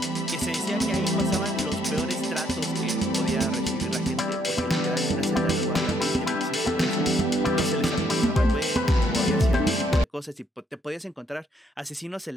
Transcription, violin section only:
0, 0, Header, 1, 2, 480
1, 0, Start_track
1, 0, Key_signature, 1, "minor"
1, 0, Tempo, 521739
1, 16, Time_signature, 4, 2, 24, 8
1, 9236, End_track
2, 0, Start_track
2, 0, Title_t, "Violin section"
2, 0, Program_c, 0, 48
2, 0, Note_on_c, 0, 83, 78
2, 16, Note_on_c, 0, 60, 73
2, 17, Note_on_c, 0, 69, 67
2, 17, Note_on_c, 0, 76, 69
2, 1917, Note_off_c, 0, 76, 0
2, 1937, Note_on_c, 0, 74, 67
2, 3819, Note_off_c, 0, 60, 0
2, 3820, Note_off_c, 0, 69, 0
2, 3820, Note_off_c, 0, 83, 0
2, 3837, Note_off_c, 0, 74, 0
2, 3858, Note_on_c, 0, 62, 73
2, 3858, Note_on_c, 0, 67, 82
2, 3858, Note_on_c, 0, 76, 66
2, 3860, Note_on_c, 0, 71, 67
2, 7660, Note_off_c, 0, 62, 0
2, 7661, Note_off_c, 0, 71, 0
2, 7691, Note_on_c, 0, 60, 81
2, 7695, Note_on_c, 0, 69, 73
2, 9236, Note_off_c, 0, 60, 0
2, 9236, Note_off_c, 0, 67, 0
2, 9236, Note_off_c, 0, 69, 0
2, 9236, Note_off_c, 0, 76, 0
2, 9236, End_track
0, 0, End_of_file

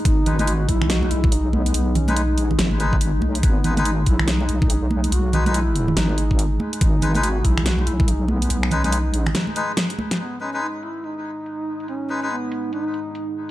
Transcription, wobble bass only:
0, 0, Header, 1, 2, 480
1, 0, Start_track
1, 0, Key_signature, 5, "minor"
1, 0, Tempo, 422535
1, 59, Time_signature, 4, 2, 24, 8
1, 15344, End_track
2, 0, Start_track
2, 0, Title_t, "Wobble bass"
2, 0, Program_c, 0, 39
2, 58, Note_on_c, 0, 32, 93
2, 764, Note_off_c, 0, 32, 0
2, 779, Note_on_c, 0, 35, 98
2, 1244, Note_off_c, 0, 35, 0
2, 1258, Note_on_c, 0, 35, 93
2, 1964, Note_off_c, 0, 35, 0
2, 1979, Note_on_c, 0, 35, 97
2, 2649, Note_off_c, 0, 35, 0
2, 2649, Note_on_c, 0, 34, 97
2, 2924, Note_off_c, 0, 34, 0
2, 2941, Note_on_c, 0, 32, 96
2, 3645, Note_off_c, 0, 32, 0
2, 3660, Note_on_c, 0, 35, 97
2, 3885, Note_off_c, 0, 35, 0
2, 3900, Note_on_c, 0, 32, 91
2, 4605, Note_off_c, 0, 32, 0
2, 4619, Note_on_c, 0, 35, 91
2, 5084, Note_off_c, 0, 35, 0
2, 5101, Note_on_c, 0, 35, 93
2, 5805, Note_off_c, 0, 35, 0
2, 5820, Note_on_c, 0, 35, 94
2, 6765, Note_off_c, 0, 35, 0
2, 6779, Note_on_c, 0, 32, 99
2, 7484, Note_off_c, 0, 32, 0
2, 7738, Note_on_c, 0, 32, 96
2, 8444, Note_off_c, 0, 32, 0
2, 8459, Note_on_c, 0, 35, 99
2, 8924, Note_off_c, 0, 35, 0
2, 8939, Note_on_c, 0, 35, 97
2, 9644, Note_off_c, 0, 35, 0
2, 9658, Note_on_c, 0, 35, 97
2, 10328, Note_off_c, 0, 35, 0
2, 10328, Note_on_c, 0, 34, 97
2, 10604, Note_off_c, 0, 34, 0
2, 15344, End_track
0, 0, End_of_file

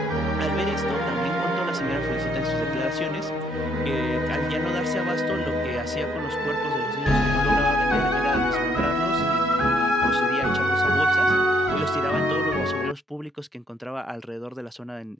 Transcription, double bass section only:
0, 0, Header, 1, 2, 480
1, 0, Start_track
1, 0, Key_signature, 4, "minor"
1, 0, Tempo, 847458
1, 59, Time_signature, 4, 2, 24, 8
1, 1499, Tempo, 882353
1, 3899, Tempo, 842697
1, 7234, End_track
2, 0, Start_track
2, 0, Title_t, "Double bass section"
2, 0, Program_c, 0, 48
2, 48, Note_on_c, 0, 39, 82
2, 449, Note_off_c, 0, 39, 0
2, 1009, Note_on_c, 0, 34, 65
2, 1415, Note_off_c, 0, 34, 0
2, 1969, Note_on_c, 0, 39, 69
2, 2372, Note_off_c, 0, 39, 0
2, 2934, Note_on_c, 0, 39, 63
2, 3343, Note_off_c, 0, 39, 0
2, 3906, Note_on_c, 0, 37, 89
2, 3952, Note_off_c, 0, 37, 0
2, 4149, Note_on_c, 0, 37, 83
2, 4194, Note_off_c, 0, 37, 0
2, 4387, Note_on_c, 0, 37, 79
2, 4433, Note_off_c, 0, 37, 0
2, 4630, Note_on_c, 0, 37, 74
2, 4676, Note_off_c, 0, 37, 0
2, 4871, Note_on_c, 0, 37, 80
2, 4917, Note_off_c, 0, 37, 0
2, 5105, Note_on_c, 0, 37, 68
2, 5150, Note_off_c, 0, 37, 0
2, 5350, Note_on_c, 0, 37, 75
2, 5395, Note_off_c, 0, 37, 0
2, 5581, Note_on_c, 0, 37, 76
2, 5627, Note_off_c, 0, 37, 0
2, 5820, Note_on_c, 0, 30, 85
2, 5865, Note_off_c, 0, 30, 0
2, 6056, Note_on_c, 0, 30, 75
2, 6102, Note_off_c, 0, 30, 0
2, 6294, Note_on_c, 0, 30, 76
2, 6339, Note_off_c, 0, 30, 0
2, 6532, Note_on_c, 0, 30, 72
2, 6578, Note_off_c, 0, 30, 0
2, 6773, Note_on_c, 0, 30, 76
2, 6818, Note_off_c, 0, 30, 0
2, 7013, Note_on_c, 0, 30, 68
2, 7059, Note_off_c, 0, 30, 0
2, 7234, End_track
0, 0, End_of_file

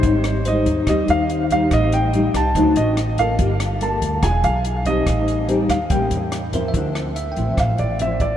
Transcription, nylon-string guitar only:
0, 0, Header, 1, 2, 480
1, 0, Start_track
1, 0, Tempo, 418702
1, 42, Time_signature, 4, 2, 24, 8
1, 9587, End_track
2, 0, Start_track
2, 0, Title_t, "Nylon-string guitar"
2, 0, Program_c, 0, 24
2, 0, Note_on_c, 0, 55, 59
2, 0, Note_on_c, 0, 60, 52
2, 0, Note_on_c, 0, 63, 62
2, 44, Note_on_c, 0, 44, 53
2, 486, Note_off_c, 0, 60, 0
2, 487, Note_off_c, 0, 55, 0
2, 490, Note_off_c, 0, 63, 0
2, 521, Note_on_c, 0, 55, 53
2, 526, Note_on_c, 0, 60, 51
2, 532, Note_on_c, 0, 63, 63
2, 964, Note_off_c, 0, 55, 0
2, 966, Note_off_c, 0, 60, 0
2, 970, Note_off_c, 0, 63, 0
2, 980, Note_off_c, 0, 44, 0
2, 1002, Note_on_c, 0, 51, 49
2, 1005, Note_on_c, 0, 55, 54
2, 1011, Note_on_c, 0, 63, 52
2, 1012, Note_on_c, 0, 60, 47
2, 1686, Note_off_c, 0, 55, 0
2, 1687, Note_off_c, 0, 60, 0
2, 1689, Note_off_c, 0, 63, 0
2, 1726, Note_on_c, 0, 55, 58
2, 1732, Note_on_c, 0, 60, 54
2, 1738, Note_on_c, 0, 63, 67
2, 1940, Note_off_c, 0, 51, 0
2, 1966, Note_on_c, 0, 45, 54
2, 2407, Note_off_c, 0, 55, 0
2, 2410, Note_off_c, 0, 60, 0
2, 2410, Note_off_c, 0, 63, 0
2, 2446, Note_on_c, 0, 55, 55
2, 2454, Note_on_c, 0, 60, 55
2, 2458, Note_on_c, 0, 63, 56
2, 2886, Note_off_c, 0, 55, 0
2, 2891, Note_off_c, 0, 60, 0
2, 2891, Note_off_c, 0, 63, 0
2, 2901, Note_off_c, 0, 45, 0
2, 2926, Note_on_c, 0, 50, 50
2, 2929, Note_on_c, 0, 54, 54
2, 2933, Note_on_c, 0, 60, 57
2, 2938, Note_on_c, 0, 63, 60
2, 3402, Note_off_c, 0, 54, 0
2, 3406, Note_off_c, 0, 60, 0
2, 3408, Note_off_c, 0, 63, 0
2, 3655, Note_on_c, 0, 58, 54
2, 3662, Note_on_c, 0, 65, 59
2, 3665, Note_on_c, 0, 69, 69
2, 3862, Note_off_c, 0, 50, 0
2, 3888, Note_on_c, 0, 55, 55
2, 4332, Note_off_c, 0, 58, 0
2, 4333, Note_off_c, 0, 65, 0
2, 4336, Note_off_c, 0, 69, 0
2, 4363, Note_on_c, 0, 58, 56
2, 4369, Note_on_c, 0, 65, 55
2, 4375, Note_on_c, 0, 69, 65
2, 4805, Note_off_c, 0, 58, 0
2, 4807, Note_off_c, 0, 65, 0
2, 4811, Note_off_c, 0, 69, 0
2, 4822, Note_off_c, 0, 55, 0
2, 4844, Note_on_c, 0, 52, 52
2, 4846, Note_on_c, 0, 62, 52
2, 4848, Note_on_c, 0, 65, 51
2, 4850, Note_on_c, 0, 68, 59
2, 5526, Note_off_c, 0, 62, 0
2, 5526, Note_off_c, 0, 65, 0
2, 5528, Note_off_c, 0, 68, 0
2, 5560, Note_on_c, 0, 55, 57
2, 5565, Note_on_c, 0, 60, 56
2, 5569, Note_on_c, 0, 63, 60
2, 5780, Note_off_c, 0, 52, 0
2, 5800, Note_on_c, 0, 45, 48
2, 6243, Note_off_c, 0, 55, 0
2, 6246, Note_off_c, 0, 60, 0
2, 6246, Note_off_c, 0, 63, 0
2, 6278, Note_on_c, 0, 55, 56
2, 6283, Note_on_c, 0, 60, 53
2, 6286, Note_on_c, 0, 63, 55
2, 6590, Note_off_c, 0, 55, 0
2, 6591, Note_off_c, 0, 60, 0
2, 6593, Note_off_c, 0, 63, 0
2, 6737, Note_off_c, 0, 45, 0
2, 6756, Note_on_c, 0, 55, 47
2, 6761, Note_on_c, 0, 45, 53
2, 6767, Note_on_c, 0, 58, 55
2, 6768, Note_on_c, 0, 61, 55
2, 7440, Note_off_c, 0, 55, 0
2, 7444, Note_off_c, 0, 58, 0
2, 7446, Note_off_c, 0, 61, 0
2, 7483, Note_on_c, 0, 53, 57
2, 7494, Note_on_c, 0, 60, 54
2, 7496, Note_on_c, 0, 64, 56
2, 7698, Note_off_c, 0, 45, 0
2, 7723, Note_on_c, 0, 50, 49
2, 8165, Note_off_c, 0, 53, 0
2, 8167, Note_off_c, 0, 60, 0
2, 8170, Note_off_c, 0, 64, 0
2, 8447, Note_on_c, 0, 53, 47
2, 8454, Note_on_c, 0, 60, 54
2, 8460, Note_on_c, 0, 64, 57
2, 8657, Note_off_c, 0, 50, 0
2, 8682, Note_on_c, 0, 45, 49
2, 9126, Note_off_c, 0, 53, 0
2, 9127, Note_off_c, 0, 60, 0
2, 9132, Note_off_c, 0, 64, 0
2, 9162, Note_on_c, 0, 53, 51
2, 9171, Note_on_c, 0, 64, 56
2, 9172, Note_on_c, 0, 60, 52
2, 9471, Note_off_c, 0, 53, 0
2, 9473, Note_off_c, 0, 60, 0
2, 9474, Note_off_c, 0, 64, 0
2, 9587, Note_off_c, 0, 45, 0
2, 9587, End_track
0, 0, End_of_file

